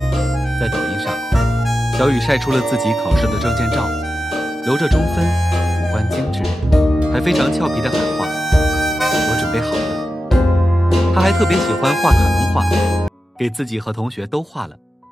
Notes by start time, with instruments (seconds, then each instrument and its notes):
Already playing: upright bass C2, grand piano C2 C3 A#3 D#4 G4 C5, steel-string acoustic guitar F4, harmonica D#5
0.11 grand piano A#3 D#4 G4 C5, harmonica F5, cross-stick, closed hi-hat
0.36 harmonica G#5
0.45 harmonica G5
0.72 grand piano A#3 D#4 G4 C5, cross-stick, closed hi-hat
1.05 harmonica C5 D#5 G5
1.32 upright bass A#1, grand piano A#1 A#2 A#3 F4 G#4 D5, harmonica A#4 D5 F5, kick, closed hi-hat
1.65 harmonica G#5
1.92 grand piano A#3 F4 G#4 D5, cross-stick, closed hi-hat
2.26 harmonica A#5
2.51 grand piano A#3 F4 G#4 D5, steel-string acoustic guitar D4, cross-stick, closed hi-hat
2.84 harmonica A#5
3.11 upright bass D#2, grand piano D#2 D#3 A#3 D#4 G4 D5, kick, closed hi-hat
3.16 harmonica D5
3.44 harmonica F5
3.71 grand piano A#3 D#4 G4 D5, cross-stick, closed hi-hat
4.03 harmonica G5
4.31 grand piano A#3 D#4 G4 D5, cross-stick, closed hi-hat
4.62 harmonica G5
4.91 grand piano F1 F2 C4 F4 G#4 D#5, upright bass F2, harmonica G#5, kick, closed hi-hat
5.21 steel-string acoustic guitar C4
5.51 grand piano C4 F4 G#4 D#5, cross-stick, closed hi-hat
5.83 grand piano D#5
5.88 harmonica G5
6.09 grand piano C4 F4 G#4 D#5 F5, cross-stick, closed hi-hat
6.26 upright bass G2, grand piano G5
6.41 upright bass F2, grand piano G#5, snare
6.58 upright bass D#2
6.63 floor tom
6.71 upright bass D#2, grand piano D#2 D#3 G3 A#3 D#4 A#4 D#5, harmonium D#3 A#3 G4, kick, closed hi-hat
7.02 steel-string acoustic guitar A#3
7.30 grand piano G3 A#3 D#4 A#4 C#5, snare, closed hi-hat
7.64 harmonica D#5
7.92 grand piano G3 A#3 D#4 A#4 D#5, snare, closed hi-hat
8.25 harmonica G5
8.52 upright bass D#2, grand piano D#2 D#3 G3 A#3 D#4 A#4 D#5, kick, closed hi-hat
9.00 harmonica C5 D#5 G5
9.11 grand piano G3 A#3 D#4 A#4 D#5, steel-string acoustic guitar D#4, snare, closed hi-hat
9.44 harmonica F5
9.61 harmonica D#5
9.71 grand piano G3 A#3 D#4 A#4 C#5, snare, closed hi-hat
10.30 grand piano F1 F2 C4 F4 G4 G#4 C5, upright bass F2, harmonium G#3 F4, kick, closed hi-hat
10.90 grand piano C4 F4 G4 G#4 C5, snare, closed hi-hat
11.20 steel-string acoustic guitar C4, harmonica F5
11.51 grand piano C4 F4 G4 G#4 C5, snare, closed hi-hat
11.84 harmonica C5 F5 G#5
12.10 grand piano F1 F2 G#3 C4 F4 G#4 A#4, upright bass F2, harmonium D#4, kick, closed hi-hat
12.59 harmonica G#5
12.70 grand piano G#3 C4 F4 G#4 C5, snare, closed hi-hat